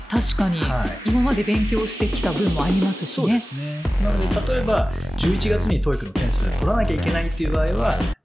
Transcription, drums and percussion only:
0.05 closed hi-hat soft
0.05 cabasa soft
0.16 kick loud
0.16 snare medium
0.16 closed hi-hat medium
0.16 cabasa medium
0.28 closed hi-hat soft
0.28 cabasa soft
0.39 snare medium
0.39 open hi-hat loud
0.39 cabasa medium
0.51 closed hi-hat soft
0.51 cabasa soft
0.62 kick loud
0.62 snare medium
0.62 closed hi-hat medium
0.62 cabasa medium
0.74 closed hi-hat soft
0.74 cabasa soft
0.85 snare medium
0.85 open hi-hat medium
0.85 cabasa medium
0.97 closed hi-hat soft
0.97 cabasa soft
1.08 kick loud
1.08 snare medium
1.08 closed hi-hat medium
1.08 cabasa soft
1.20 closed hi-hat soft
1.20 cabasa soft
1.31 snare medium
1.31 open hi-hat loud
1.31 cabasa loud
1.44 cabasa soft
1.54 kick loud
1.54 snare medium
1.54 closed hi-hat medium
1.54 cabasa medium
1.67 closed hi-hat soft
1.67 cabasa soft
1.77 snare medium
1.77 open hi-hat loud
1.77 cabasa medium
1.89 closed hi-hat soft
1.89 cabasa soft
2.00 kick loud
2.00 snare medium
2.00 closed hi-hat medium
2.00 cabasa soft
2.13 snare medium
2.13 closed hi-hat medium
2.13 cabasa soft
2.23 snare medium
2.23 open hi-hat loud
2.23 cabasa medium
2.36 snare medium
2.36 closed hi-hat soft
2.36 cabasa soft
2.47 kick loud
2.47 snare medium
2.47 closed hi-hat medium
2.47 cabasa soft
2.59 snare medium
2.59 closed hi-hat soft
2.59 cabasa soft
2.70 snare medium
2.70 open hi-hat medium
2.70 cabasa medium
2.82 snare medium
2.82 closed hi-hat soft
2.82 cabasa soft
3.85 kick loud
3.85 closed hi-hat medium
3.85 crash loud
3.85 cabasa medium
3.85 shaker medium
3.98 closed hi-hat medium
3.98 closed hi-hat soft
3.98 cabasa soft
4.08 open hi-hat loud
4.08 cabasa medium
4.08 shaker medium
4.20 snare soft
4.20 closed hi-hat soft
4.20 cabasa soft
4.30 kick loud
4.30 snare loud
4.30 closed hi-hat medium
4.30 cabasa soft
4.30 shaker medium
4.44 closed hi-hat soft
4.44 cabasa soft
4.54 open hi-hat medium
4.54 cabasa medium
4.54 shaker medium
4.67 snare soft
4.67 closed hi-hat medium
4.67 cabasa soft
4.77 kick loud
4.77 closed hi-hat medium
4.77 cabasa medium
4.77 shaker medium
4.90 closed hi-hat soft
4.90 cabasa soft
5.00 open hi-hat loud
5.00 cabasa loud
5.00 shaker medium
5.13 cabasa soft
5.23 kick loud
5.23 snare loud
5.23 closed hi-hat medium
5.23 cabasa medium
5.23 shaker medium
5.36 snare soft
5.36 closed hi-hat soft
5.36 cabasa soft
5.46 open hi-hat medium
5.46 cabasa loud
5.46 shaker medium
5.59 cabasa soft
5.69 kick loud
5.69 closed hi-hat medium
5.69 cabasa medium
5.69 shaker medium
5.82 closed hi-hat medium
5.82 cabasa soft
5.93 open hi-hat loud
5.93 cabasa loud
5.93 shaker medium
6.05 closed hi-hat soft
6.05 cabasa soft
6.16 kick loud
6.16 snare loud
6.16 closed hi-hat medium
6.16 cabasa medium
6.16 shaker medium
6.28 closed hi-hat soft
6.28 cabasa soft
6.38 snare soft
6.38 open hi-hat loud
6.38 cabasa medium
6.38 shaker medium
6.51 snare soft
6.51 closed hi-hat medium
6.51 cabasa soft
6.62 kick loud
6.62 closed hi-hat medium
6.62 cabasa medium
6.62 shaker medium
6.75 closed hi-hat soft
6.75 cabasa soft
6.84 open hi-hat loud
6.84 cabasa loud
6.84 shaker medium
6.98 closed hi-hat soft
6.98 cabasa soft
7.08 kick loud
7.08 snare loud
7.08 cabasa medium
7.08 shaker medium
7.21 closed hi-hat soft
7.21 cabasa soft
7.31 open hi-hat loud
7.31 cabasa medium
7.31 shaker medium
7.44 closed hi-hat soft
7.44 cabasa soft
7.54 kick loud
7.54 closed hi-hat medium
7.54 cabasa medium
7.54 shaker medium
7.66 closed hi-hat soft
7.66 closed hi-hat medium
7.66 cabasa soft
7.77 open hi-hat loud
7.77 cabasa medium
7.77 shaker medium
7.90 snare soft
7.90 closed hi-hat soft
7.90 cabasa soft
8.00 kick loud
8.00 snare loud
8.00 closed hi-hat medium
8.00 cabasa medium
8.00 shaker medium

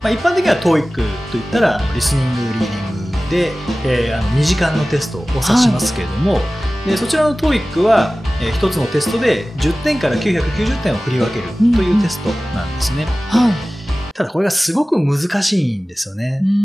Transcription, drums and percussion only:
0.18 open hi-hat soft
0.45 snare medium
0.45 open hi-hat medium
0.72 open hi-hat soft
0.99 kick loud
0.99 open hi-hat medium
1.27 open hi-hat soft
1.52 snare loud
1.52 open hi-hat medium
1.79 kick loud
1.79 open hi-hat soft
1.93 snare soft
2.05 kick medium
2.05 open hi-hat medium
2.33 open hi-hat medium
2.60 snare loud
2.60 open hi-hat medium
2.87 open hi-hat soft
3.13 kick loud
3.13 open hi-hat medium
3.40 open hi-hat soft
3.67 snare loud
3.67 open hi-hat medium
3.94 open hi-hat medium
4.21 kick medium
4.21 open hi-hat medium
4.48 kick loud
4.48 open hi-hat medium
4.74 snare loud
4.74 open hi-hat medium
5.01 open hi-hat soft
5.28 kick loud
5.28 open hi-hat medium
5.55 open hi-hat soft
5.81 snare loud
5.81 open hi-hat medium
6.08 open hi-hat soft
6.35 kick loud
6.35 open hi-hat medium
6.63 kick loud
6.63 open hi-hat soft
6.89 snare loud
6.89 open hi-hat medium
7.17 open hi-hat soft
7.43 kick loud
7.43 open hi-hat medium
7.71 open hi-hat soft
7.97 snare loud
7.97 open hi-hat medium
8.25 kick loud
8.25 open hi-hat medium
8.40 snare soft
8.52 kick loud
8.52 open hi-hat medium
8.80 open hi-hat medium
9.06 snare loud
9.06 open hi-hat medium
9.33 open hi-hat soft
9.60 kick loud
9.60 open hi-hat medium
9.87 open hi-hat soft
10.13 snare loud
10.13 open hi-hat medium
10.40 kick loud
10.40 open hi-hat medium
10.53 snare soft
10.65 kick loud
10.65 open hi-hat medium
10.93 open hi-hat soft
11.20 snare loud
11.20 open hi-hat medium
11.48 open hi-hat soft
11.73 kick medium
11.73 open hi-hat medium
11.99 open hi-hat soft
12.26 snare loud
12.26 open hi-hat medium
12.53 open hi-hat soft
12.80 kick medium
12.80 open hi-hat medium
13.07 kick loud
13.07 open hi-hat medium
13.34 snare loud
13.34 open hi-hat medium
13.61 open hi-hat soft
13.89 kick loud
13.89 open hi-hat medium

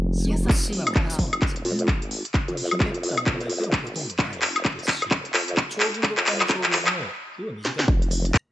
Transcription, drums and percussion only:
0.50 kick loud
0.50 clap soft
0.64 closed hi-hat soft
0.73 open hi-hat loud
0.87 closed hi-hat medium
0.87 high woodblock medium
0.96 kick loud
0.96 clap soft
1.10 closed hi-hat soft
1.19 kick medium
1.19 open hi-hat loud
1.33 closed hi-hat medium
1.33 high woodblock medium
1.42 kick loud
1.42 clap medium
1.56 closed hi-hat medium
1.65 open hi-hat loud
1.79 closed hi-hat medium
1.88 kick loud
1.88 clap medium
2.02 closed hi-hat soft
2.11 open hi-hat loud
2.25 closed hi-hat medium
2.34 kick loud
2.34 clap medium
2.48 closed hi-hat soft
2.57 open hi-hat loud
2.71 closed hi-hat medium
2.71 high woodblock medium
2.80 kick loud
2.80 clap medium
2.94 closed hi-hat soft
3.03 open hi-hat loud
3.17 closed hi-hat medium
3.17 high woodblock medium
3.26 kick loud
3.26 clap medium
3.41 closed hi-hat medium
3.50 open hi-hat loud
3.64 closed hi-hat medium
3.73 kick loud
3.73 clap medium
3.87 closed hi-hat soft
3.96 open hi-hat loud
4.10 closed hi-hat medium
4.19 kick loud
4.19 clap medium
4.33 closed hi-hat soft
4.42 clap medium
4.42 open hi-hat loud
4.56 closed hi-hat medium
4.56 high woodblock medium
4.65 kick loud
4.65 clap medium
4.79 closed hi-hat soft
4.88 kick medium
4.88 clap medium
4.88 open hi-hat loud
5.02 closed hi-hat medium
5.02 high woodblock medium
5.11 kick loud
5.11 clap medium
5.25 closed hi-hat medium
5.34 clap medium
5.34 open hi-hat loud
5.48 closed hi-hat medium
5.57 kick loud
5.57 clap medium
5.71 closed hi-hat soft
5.80 clap medium
5.80 open hi-hat loud
5.94 closed hi-hat medium
6.03 kick loud
6.03 clap medium
6.17 clap medium
6.17 closed hi-hat soft
6.26 clap medium
6.26 open hi-hat loud
6.41 clap medium
6.41 closed hi-hat medium
6.41 high woodblock medium
6.50 kick loud
6.50 clap loud
6.64 clap medium
6.64 closed hi-hat medium
6.73 clap medium
6.73 open hi-hat loud
6.87 clap medium
6.87 closed hi-hat medium
6.87 high woodblock medium
7.65 snare medium
7.79 snare medium
7.88 kick loud
8.02 closed hi-hat soft
8.11 open hi-hat loud
8.25 closed hi-hat medium
8.34 kick loud
8.34 clap loud

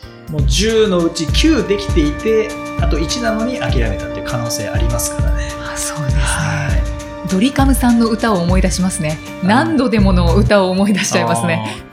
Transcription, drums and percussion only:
0.39 kick loud
0.39 shaker soft
0.69 shaker medium
0.85 shaker soft
0.99 shaker soft
1.15 shaker soft
1.29 kick medium
1.29 shaker medium
1.45 shaker soft
1.59 shaker soft
1.89 kick medium
1.89 shaker medium
2.05 shaker soft
2.19 shaker soft
2.49 shaker medium
2.65 shaker soft
2.79 kick loud
2.79 shaker soft
2.95 shaker soft
3.09 shaker medium
3.25 shaker soft
3.39 shaker soft
3.55 shaker soft
3.69 kick loud
3.69 shaker medium
3.85 shaker soft
3.99 shaker soft
4.29 shaker medium
4.45 shaker soft
4.59 shaker soft
4.75 kick medium
4.75 shaker soft
4.90 shaker medium
5.05 shaker soft
5.19 kick loud
5.19 shaker soft
5.49 shaker medium
5.65 shaker soft
5.79 shaker soft
5.95 shaker soft
6.09 kick loud
6.09 shaker medium
6.26 shaker soft
6.40 shaker soft
6.69 kick medium
6.69 shaker medium
6.85 shaker soft
6.99 shaker soft
7.29 shaker medium
7.45 shaker soft
7.59 kick loud
7.59 shaker soft
7.75 shaker soft
7.89 shaker medium
8.05 shaker soft
8.19 shaker soft
8.35 shaker soft
8.49 kick loud
8.49 shaker medium
8.65 shaker soft
8.79 shaker soft
9.09 shaker medium
9.25 shaker soft
9.99 kick loud
9.99 shaker soft
10.29 shaker medium
10.45 shaker soft

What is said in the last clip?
もう10のうち9できていて、あと1なのに諦めたっていう可能性ありますからね。あそうですね。はい。ドリカムさんの歌を思い出しますね。あ何度でもの歌を思い出しちゃいますね。